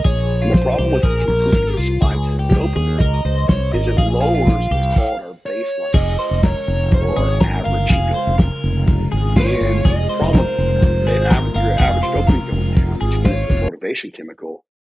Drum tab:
CC |--------|--------|----x---|x-------|
RD |--------|--------|--------|--x-x-x-|
HH |xoxoxoxo|xoxoxoxo|xoxo----|-opopopo|
SD |--o---o-|--o---o-|--o-----|--o---o-|
BD |o-o-o-o-|o-o-o-o-|o-o-o---|o-o-o-o-|

CC |--------|--------|-------x|
RD |x-x-x-x-|x-x-x-x-|x-x-x-x-|
HH |popopopo|popopopo|popopop-|
SD |--o---o-|--o---o-|--o---o-|
BD |o-o-o-o-|o-o-o-o-|o-o-o-oo|